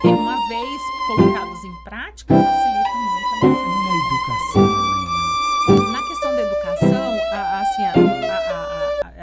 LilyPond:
<<
  \new Staff \with { instrumentName = "Violin" } { \time 4/4 \key c \major \tempo 4 = 106 bes''4 c'''2 r4 | g''4 b''4 c'''2 | d'''4 d'''2 d''4 | e''4 g''4 f''8 e''8 d''4 | }
  \new Staff \with { instrumentName = "String section" } { \time 4/4 \key c \major <bes d' f'>8 r4. <a f' g'>8 r4. | <e c' d' e'>8 r4. <c' d' fis'>8 r4. | <a b g'>8 r4. <a b g'>8 r4. | <g c' e'>8 r4. <c aes d' f'>8 r4. | }
  \new Staff \with { instrumentName = "Nylon-string guitar" } { \clef bass \time 4/4 \key c \major <bes, f bes d' f'>8 r4. <f, a, f g c' f'>8 r4. | <e, c e g d' e'>8 r4. <d a c' fis'>8 r4. | <g, a, d g b g'>8 r4. <g, a, d g b g'>8 r4. | <c e g c' e'>8 r4. <c f aes d' f'>8 r4. | }
>>